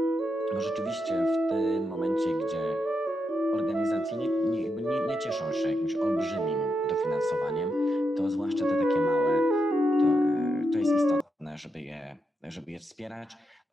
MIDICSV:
0, 0, Header, 1, 3, 480
1, 0, Start_track
1, 0, Key_signature, 2, "minor"
1, 0, Tempo, 443131
1, 2115, Time_signature, 5, 2, 24, 8
1, 12136, End_track
2, 0, Start_track
2, 0, Title_t, "Flugelhorn"
2, 0, Program_c, 0, 56
2, 0, Note_on_c, 0, 71, 72
2, 213, Note_on_c, 0, 73, 80
2, 229, Note_off_c, 0, 71, 0
2, 695, Note_on_c, 0, 74, 72
2, 711, Note_off_c, 0, 73, 0
2, 935, Note_on_c, 0, 76, 78
2, 951, Note_off_c, 0, 74, 0
2, 1162, Note_off_c, 0, 76, 0
2, 1169, Note_on_c, 0, 76, 81
2, 1639, Note_on_c, 0, 69, 68
2, 1655, Note_off_c, 0, 76, 0
2, 1997, Note_off_c, 0, 69, 0
2, 2123, Note_on_c, 0, 71, 72
2, 2604, Note_on_c, 0, 73, 71
2, 2620, Note_off_c, 0, 71, 0
2, 3093, Note_on_c, 0, 74, 73
2, 3110, Note_off_c, 0, 73, 0
2, 3322, Note_on_c, 0, 73, 65
2, 3338, Note_off_c, 0, 74, 0
2, 3559, Note_off_c, 0, 73, 0
2, 3567, Note_on_c, 0, 74, 69
2, 4009, Note_off_c, 0, 74, 0
2, 4050, Note_on_c, 0, 76, 81
2, 4379, Note_off_c, 0, 76, 0
2, 4457, Note_on_c, 0, 74, 52
2, 4529, Note_on_c, 0, 73, 63
2, 4545, Note_off_c, 0, 74, 0
2, 5004, Note_off_c, 0, 73, 0
2, 5259, Note_on_c, 0, 74, 82
2, 5473, Note_off_c, 0, 74, 0
2, 5506, Note_on_c, 0, 76, 79
2, 5743, Note_on_c, 0, 73, 73
2, 5759, Note_off_c, 0, 76, 0
2, 6211, Note_off_c, 0, 73, 0
2, 6447, Note_on_c, 0, 74, 73
2, 6678, Note_on_c, 0, 76, 77
2, 6694, Note_off_c, 0, 74, 0
2, 6912, Note_on_c, 0, 69, 81
2, 6928, Note_off_c, 0, 76, 0
2, 7622, Note_on_c, 0, 71, 86
2, 7638, Note_off_c, 0, 69, 0
2, 8117, Note_on_c, 0, 69, 70
2, 8133, Note_off_c, 0, 71, 0
2, 8347, Note_on_c, 0, 71, 61
2, 8364, Note_off_c, 0, 69, 0
2, 9073, Note_off_c, 0, 71, 0
2, 9319, Note_on_c, 0, 73, 87
2, 9563, Note_on_c, 0, 71, 101
2, 9579, Note_off_c, 0, 73, 0
2, 10300, Note_on_c, 0, 68, 82
2, 10317, Note_off_c, 0, 71, 0
2, 10527, Note_on_c, 0, 66, 70
2, 10543, Note_off_c, 0, 68, 0
2, 11480, Note_off_c, 0, 66, 0
2, 11725, Note_on_c, 0, 74, 86
2, 11957, Note_on_c, 0, 73, 90
2, 11973, Note_off_c, 0, 74, 0
2, 12136, Note_off_c, 0, 73, 0
2, 12136, End_track
3, 0, Start_track
3, 0, Title_t, "Vibraphone"
3, 0, Program_c, 1, 11
3, 0, Note_on_c, 1, 64, 70
3, 127, Note_off_c, 1, 64, 0
3, 202, Note_on_c, 1, 69, 53
3, 404, Note_off_c, 1, 69, 0
3, 438, Note_on_c, 1, 69, 59
3, 847, Note_off_c, 1, 69, 0
3, 924, Note_on_c, 1, 66, 52
3, 1125, Note_off_c, 1, 66, 0
3, 1164, Note_on_c, 1, 64, 67
3, 1570, Note_off_c, 1, 64, 0
3, 1649, Note_on_c, 1, 64, 68
3, 1848, Note_off_c, 1, 64, 0
3, 1891, Note_on_c, 1, 66, 63
3, 2089, Note_off_c, 1, 66, 0
3, 2125, Note_on_c, 1, 64, 63
3, 2531, Note_off_c, 1, 64, 0
3, 2606, Note_on_c, 1, 69, 58
3, 2807, Note_off_c, 1, 69, 0
3, 2845, Note_on_c, 1, 69, 64
3, 3252, Note_off_c, 1, 69, 0
3, 3325, Note_on_c, 1, 66, 60
3, 3527, Note_off_c, 1, 66, 0
3, 3563, Note_on_c, 1, 64, 65
3, 3970, Note_off_c, 1, 64, 0
3, 4051, Note_on_c, 1, 64, 61
3, 4250, Note_off_c, 1, 64, 0
3, 4294, Note_on_c, 1, 66, 67
3, 4492, Note_off_c, 1, 66, 0
3, 4528, Note_on_c, 1, 64, 69
3, 4934, Note_off_c, 1, 64, 0
3, 5014, Note_on_c, 1, 69, 62
3, 5212, Note_off_c, 1, 69, 0
3, 5247, Note_on_c, 1, 69, 62
3, 5654, Note_off_c, 1, 69, 0
3, 5724, Note_on_c, 1, 66, 60
3, 5927, Note_off_c, 1, 66, 0
3, 5963, Note_on_c, 1, 64, 67
3, 6371, Note_off_c, 1, 64, 0
3, 6445, Note_on_c, 1, 64, 66
3, 6647, Note_off_c, 1, 64, 0
3, 6919, Note_on_c, 1, 66, 63
3, 7329, Note_off_c, 1, 66, 0
3, 7404, Note_on_c, 1, 69, 66
3, 7607, Note_off_c, 1, 69, 0
3, 7640, Note_on_c, 1, 69, 55
3, 8050, Note_off_c, 1, 69, 0
3, 8123, Note_on_c, 1, 66, 60
3, 8327, Note_off_c, 1, 66, 0
3, 8364, Note_on_c, 1, 62, 69
3, 8772, Note_off_c, 1, 62, 0
3, 8836, Note_on_c, 1, 62, 65
3, 9042, Note_off_c, 1, 62, 0
3, 9077, Note_on_c, 1, 64, 59
3, 9283, Note_off_c, 1, 64, 0
3, 9320, Note_on_c, 1, 62, 74
3, 9729, Note_off_c, 1, 62, 0
3, 9798, Note_on_c, 1, 66, 63
3, 10003, Note_off_c, 1, 66, 0
3, 10038, Note_on_c, 1, 64, 63
3, 10447, Note_off_c, 1, 64, 0
3, 10515, Note_on_c, 1, 62, 69
3, 10721, Note_off_c, 1, 62, 0
3, 10753, Note_on_c, 1, 62, 81
3, 11164, Note_off_c, 1, 62, 0
3, 11226, Note_on_c, 1, 59, 69
3, 11435, Note_off_c, 1, 59, 0
3, 11470, Note_on_c, 1, 64, 67
3, 11677, Note_off_c, 1, 64, 0
3, 11715, Note_on_c, 1, 62, 78
3, 12124, Note_off_c, 1, 62, 0
3, 12136, End_track
0, 0, End_of_file